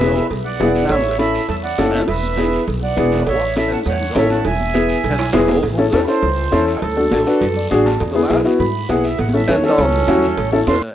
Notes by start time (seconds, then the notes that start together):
Already playing: E1 B4 E5
0.00 B3 E4 G#4, cowbell, high conga, short guiro
0.16 short guiro
0.30 B1, cowbell, low conga, long guiro
0.45 D5 F#5, high conga
0.60 E1 B3 E4 G#4, cowbell, high conga, low conga, low timbale, short guiro
0.75 short guiro
0.89 A1 C#5 E5, cowbell, high conga, long guiro
1.18 C#4 E4 A4 E5 B5, cowbell, high conga, short guiro
1.34 short guiro
1.49 E2 E5 A5, cowbell, low conga, long guiro
1.64 D5 F#5, high conga
1.78 F#1 C#4 E4 A4, cowbell, high conga, low timbale, short guiro
1.93 C#5 E5, high conga, short guiro
2.08 E1 B4 E5, cowbell, high conga, low conga, long guiro
2.23 high conga
2.37 B3 E4 G#4, cowbell, high conga, short guiro
2.53 short guiro
2.67 B1, cowbell, low conga, long guiro
2.82 D5 F#5, high conga
2.97 E1 B3 E4 G#4, cowbell, high conga, short guiro
3.12 high conga, short guiro
3.26 A1 C#5 E5, cowbell, high conga, long guiro
3.56 C#4 E4 A4 E5 B5, cowbell, high conga, short guiro
3.71 F#5 A5, short guiro
3.85 E2 C#5 F#5, cowbell, low conga, long guiro
4.01 high conga
4.15 A1 C#4 E4 A4 C#5 E5, cowbell, high conga, low timbale, short guiro
4.30 F#5 A5, high conga, short guiro
4.44 E1 E5 G#5, cowbell, high conga, low conga, long guiro
4.60 high conga
4.74 B3 E4 G#4, cowbell, high conga, short guiro
4.89 short guiro
5.04 B1, cowbell, low conga, long guiro
5.19 high conga, high timbale
5.33 E1 B3 E4 G#4, cowbell, high conga, low conga, high timbale, short guiro
5.48 low timbale, short guiro
5.63 A1, cowbell, high conga, long guiro
5.78 C#4 E4 A4, high conga
5.93 E2 C#4 E4 A4, cowbell, high conga, short guiro
6.04 C#4 B4, short guiro
6.08 E4 A4 C5
6.22 C#2, cowbell, high conga, low conga, long guiro
6.52 E2 C#4 E4 A4, cowbell, high conga, short guiro
6.67 A4, short guiro
6.77 G#4
6.81 D2 A4, cowbell, high conga, low conga, long guiro
6.96 D4 F#4 A4, high conga
7.11 A1 D4 F#4 A4, cowbell, high conga, short guiro
7.26 D4 F#4 B4, short guiro
7.41 F#2, cowbell, high conga, low conga, long guiro
7.56 D5
7.71 A1 D4 F#4 G#4 F#5, cowbell, high conga, low conga, short guiro
7.86 A5, high conga, short guiro
8.00 E2, cowbell, long guiro
8.15 B3 E4 G#4, high conga
8.30 B1 B3 E4 G#4, cowbell, high conga, short guiro
8.44 B3 E4 F#4, short guiro
8.59 G#2 B5, cowbell, high conga, low conga, long guiro
8.89 B1 B3 E4 G#4 F#5, cowbell, high conga, low timbale, short guiro
9.04 E5, high conga, short guiro
9.19 A1 F#5, cowbell, high conga, long guiro
9.29 high conga
9.33 C#4 E4 A4 E5
9.39 low conga
9.48 E2 C#4 E4 A4 C#5, cowbell, low conga, short guiro
9.59 C#4, high conga
9.63 C#4 E4 A4, short guiro
9.69 low conga
9.78 C#2, cowbell, low conga, long guiro
9.88 low conga
9.98 low conga
10.07 E2 C#4 E4 F#4, cowbell, low conga, low timbale, short guiro
10.17 low conga
10.23 short guiro
10.27 low conga
10.37 A1, cowbell, high conga, long guiro
10.52 C#4 E4 A4, high conga
10.67 E2 C#4 E4 A4 C6, cowbell, high conga, short guiro